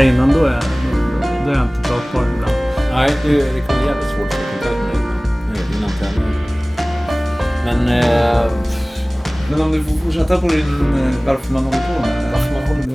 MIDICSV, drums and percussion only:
0, 0, Header, 1, 2, 480
1, 0, Start_track
1, 0, Key_signature, -2, "major"
1, 0, Tempo, 617284
1, 959, Time_signature, 4, 2, 24, 8
1, 9998, End_track
2, 0, Start_track
2, 0, Title_t, "Drums"
2, 0, Note_on_c, 9, 36, 77
2, 1, Note_on_c, 9, 42, 95
2, 77, Note_off_c, 9, 36, 0
2, 79, Note_off_c, 9, 42, 0
2, 238, Note_on_c, 9, 36, 84
2, 242, Note_on_c, 9, 42, 68
2, 316, Note_off_c, 9, 36, 0
2, 320, Note_off_c, 9, 42, 0
2, 479, Note_on_c, 9, 38, 104
2, 480, Note_on_c, 9, 39, 95
2, 481, Note_on_c, 9, 42, 87
2, 483, Note_off_c, 9, 39, 0
2, 483, Note_on_c, 9, 39, 87
2, 556, Note_off_c, 9, 38, 0
2, 559, Note_off_c, 9, 42, 0
2, 561, Note_off_c, 9, 39, 0
2, 721, Note_on_c, 9, 36, 106
2, 724, Note_on_c, 9, 38, 36
2, 726, Note_on_c, 9, 42, 75
2, 798, Note_off_c, 9, 36, 0
2, 802, Note_off_c, 9, 38, 0
2, 804, Note_off_c, 9, 42, 0
2, 960, Note_on_c, 9, 42, 81
2, 1038, Note_off_c, 9, 42, 0
2, 1199, Note_on_c, 9, 42, 64
2, 1201, Note_on_c, 9, 36, 88
2, 1276, Note_off_c, 9, 42, 0
2, 1278, Note_off_c, 9, 36, 0
2, 1433, Note_on_c, 9, 39, 98
2, 1439, Note_on_c, 9, 38, 110
2, 1441, Note_on_c, 9, 42, 98
2, 1443, Note_off_c, 9, 39, 0
2, 1443, Note_on_c, 9, 39, 91
2, 1517, Note_off_c, 9, 38, 0
2, 1518, Note_off_c, 9, 42, 0
2, 1521, Note_off_c, 9, 39, 0
2, 1678, Note_on_c, 9, 42, 69
2, 1680, Note_on_c, 9, 36, 92
2, 1756, Note_off_c, 9, 42, 0
2, 1758, Note_off_c, 9, 36, 0
2, 1919, Note_on_c, 9, 36, 91
2, 1920, Note_on_c, 9, 42, 96
2, 1997, Note_off_c, 9, 36, 0
2, 1998, Note_off_c, 9, 42, 0
2, 2157, Note_on_c, 9, 36, 98
2, 2157, Note_on_c, 9, 42, 66
2, 2234, Note_off_c, 9, 36, 0
2, 2235, Note_off_c, 9, 42, 0
2, 2398, Note_on_c, 9, 38, 97
2, 2399, Note_on_c, 9, 39, 102
2, 2401, Note_on_c, 9, 42, 76
2, 2403, Note_off_c, 9, 39, 0
2, 2403, Note_on_c, 9, 39, 84
2, 2476, Note_off_c, 9, 38, 0
2, 2478, Note_off_c, 9, 42, 0
2, 2481, Note_off_c, 9, 39, 0
2, 2641, Note_on_c, 9, 42, 76
2, 2719, Note_off_c, 9, 42, 0
2, 2879, Note_on_c, 9, 42, 90
2, 2880, Note_on_c, 9, 36, 120
2, 2957, Note_off_c, 9, 42, 0
2, 2958, Note_off_c, 9, 36, 0
2, 3120, Note_on_c, 9, 42, 64
2, 3198, Note_off_c, 9, 42, 0
2, 3353, Note_on_c, 9, 39, 99
2, 3358, Note_on_c, 9, 38, 113
2, 3360, Note_on_c, 9, 42, 89
2, 3363, Note_off_c, 9, 39, 0
2, 3363, Note_on_c, 9, 39, 98
2, 3436, Note_off_c, 9, 38, 0
2, 3438, Note_off_c, 9, 42, 0
2, 3441, Note_off_c, 9, 39, 0
2, 3600, Note_on_c, 9, 42, 78
2, 3678, Note_off_c, 9, 42, 0
2, 3839, Note_on_c, 9, 36, 84
2, 3843, Note_on_c, 9, 42, 83
2, 3917, Note_off_c, 9, 36, 0
2, 3921, Note_off_c, 9, 42, 0
2, 4077, Note_on_c, 9, 36, 90
2, 4081, Note_on_c, 9, 42, 66
2, 4154, Note_off_c, 9, 36, 0
2, 4159, Note_off_c, 9, 42, 0
2, 4321, Note_on_c, 9, 38, 60
2, 4321, Note_on_c, 9, 39, 92
2, 4398, Note_off_c, 9, 39, 0
2, 4399, Note_off_c, 9, 38, 0
2, 4439, Note_on_c, 9, 38, 67
2, 4517, Note_off_c, 9, 38, 0
2, 4561, Note_on_c, 9, 38, 90
2, 4639, Note_off_c, 9, 38, 0
2, 4679, Note_on_c, 9, 38, 87
2, 4757, Note_off_c, 9, 38, 0
2, 4798, Note_on_c, 9, 36, 110
2, 4798, Note_on_c, 9, 49, 86
2, 4876, Note_off_c, 9, 36, 0
2, 4876, Note_off_c, 9, 49, 0
2, 4921, Note_on_c, 9, 42, 34
2, 4999, Note_off_c, 9, 42, 0
2, 5038, Note_on_c, 9, 42, 61
2, 5115, Note_off_c, 9, 42, 0
2, 5157, Note_on_c, 9, 42, 55
2, 5235, Note_off_c, 9, 42, 0
2, 5273, Note_on_c, 9, 39, 91
2, 5277, Note_on_c, 9, 38, 114
2, 5282, Note_off_c, 9, 39, 0
2, 5282, Note_on_c, 9, 39, 76
2, 5355, Note_off_c, 9, 38, 0
2, 5360, Note_off_c, 9, 39, 0
2, 5522, Note_on_c, 9, 42, 70
2, 5599, Note_off_c, 9, 42, 0
2, 5641, Note_on_c, 9, 42, 47
2, 5719, Note_off_c, 9, 42, 0
2, 5760, Note_on_c, 9, 36, 68
2, 5763, Note_on_c, 9, 42, 92
2, 5838, Note_off_c, 9, 36, 0
2, 5841, Note_off_c, 9, 42, 0
2, 5880, Note_on_c, 9, 42, 36
2, 5958, Note_off_c, 9, 42, 0
2, 5999, Note_on_c, 9, 36, 89
2, 6002, Note_on_c, 9, 42, 65
2, 6076, Note_off_c, 9, 36, 0
2, 6080, Note_off_c, 9, 42, 0
2, 6123, Note_on_c, 9, 42, 55
2, 6201, Note_off_c, 9, 42, 0
2, 6240, Note_on_c, 9, 38, 90
2, 6240, Note_on_c, 9, 39, 98
2, 6245, Note_off_c, 9, 39, 0
2, 6245, Note_on_c, 9, 39, 76
2, 6318, Note_off_c, 9, 38, 0
2, 6323, Note_off_c, 9, 39, 0
2, 6359, Note_on_c, 9, 42, 31
2, 6437, Note_off_c, 9, 42, 0
2, 6481, Note_on_c, 9, 36, 100
2, 6483, Note_on_c, 9, 38, 33
2, 6486, Note_on_c, 9, 42, 69
2, 6559, Note_off_c, 9, 36, 0
2, 6561, Note_off_c, 9, 38, 0
2, 6564, Note_off_c, 9, 42, 0
2, 6602, Note_on_c, 9, 42, 45
2, 6680, Note_off_c, 9, 42, 0
2, 6722, Note_on_c, 9, 42, 83
2, 6800, Note_off_c, 9, 42, 0
2, 6840, Note_on_c, 9, 42, 34
2, 6917, Note_off_c, 9, 42, 0
2, 6961, Note_on_c, 9, 42, 60
2, 7039, Note_off_c, 9, 42, 0
2, 7077, Note_on_c, 9, 42, 53
2, 7155, Note_off_c, 9, 42, 0
2, 7197, Note_on_c, 9, 38, 110
2, 7199, Note_on_c, 9, 39, 102
2, 7202, Note_off_c, 9, 39, 0
2, 7202, Note_on_c, 9, 39, 80
2, 7275, Note_off_c, 9, 38, 0
2, 7280, Note_off_c, 9, 39, 0
2, 7441, Note_on_c, 9, 42, 72
2, 7518, Note_off_c, 9, 42, 0
2, 7560, Note_on_c, 9, 42, 44
2, 7638, Note_off_c, 9, 42, 0
2, 7682, Note_on_c, 9, 36, 77
2, 7682, Note_on_c, 9, 42, 90
2, 7760, Note_off_c, 9, 36, 0
2, 7760, Note_off_c, 9, 42, 0
2, 7922, Note_on_c, 9, 36, 90
2, 7924, Note_on_c, 9, 42, 63
2, 8000, Note_off_c, 9, 36, 0
2, 8002, Note_off_c, 9, 42, 0
2, 8045, Note_on_c, 9, 42, 54
2, 8123, Note_off_c, 9, 42, 0
2, 8162, Note_on_c, 9, 38, 105
2, 8165, Note_on_c, 9, 39, 94
2, 8167, Note_off_c, 9, 39, 0
2, 8167, Note_on_c, 9, 39, 84
2, 8240, Note_off_c, 9, 38, 0
2, 8244, Note_off_c, 9, 39, 0
2, 8283, Note_on_c, 9, 42, 35
2, 8360, Note_off_c, 9, 42, 0
2, 8405, Note_on_c, 9, 36, 107
2, 8407, Note_on_c, 9, 38, 32
2, 8407, Note_on_c, 9, 57, 70
2, 8483, Note_off_c, 9, 36, 0
2, 8485, Note_off_c, 9, 38, 0
2, 8485, Note_off_c, 9, 57, 0
2, 8526, Note_on_c, 9, 42, 46
2, 8604, Note_off_c, 9, 42, 0
2, 8645, Note_on_c, 9, 42, 74
2, 8723, Note_off_c, 9, 42, 0
2, 8890, Note_on_c, 9, 42, 66
2, 8967, Note_off_c, 9, 42, 0
2, 9001, Note_on_c, 9, 42, 51
2, 9079, Note_off_c, 9, 42, 0
2, 9119, Note_on_c, 9, 39, 96
2, 9125, Note_on_c, 9, 38, 102
2, 9129, Note_off_c, 9, 39, 0
2, 9129, Note_on_c, 9, 39, 88
2, 9202, Note_off_c, 9, 38, 0
2, 9207, Note_off_c, 9, 39, 0
2, 9365, Note_on_c, 9, 42, 72
2, 9443, Note_off_c, 9, 42, 0
2, 9486, Note_on_c, 9, 42, 47
2, 9564, Note_off_c, 9, 42, 0
2, 9605, Note_on_c, 9, 36, 77
2, 9608, Note_on_c, 9, 42, 96
2, 9683, Note_off_c, 9, 36, 0
2, 9686, Note_off_c, 9, 42, 0
2, 9720, Note_on_c, 9, 42, 31
2, 9798, Note_off_c, 9, 42, 0
2, 9843, Note_on_c, 9, 36, 79
2, 9845, Note_on_c, 9, 42, 65
2, 9921, Note_off_c, 9, 36, 0
2, 9923, Note_off_c, 9, 42, 0
2, 9969, Note_on_c, 9, 42, 51
2, 9998, Note_off_c, 9, 42, 0
2, 9998, End_track
0, 0, End_of_file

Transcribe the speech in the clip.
innan då är, jag, då, då, då är jag inte pratbar ibland. Nej, det, kan vara jävligt svårt att få kontakt med dig ibland. eh, Innan tävlingen. Men... Eh, Men om du får fortsätta på din, eh, varför man håller på med... varför man håller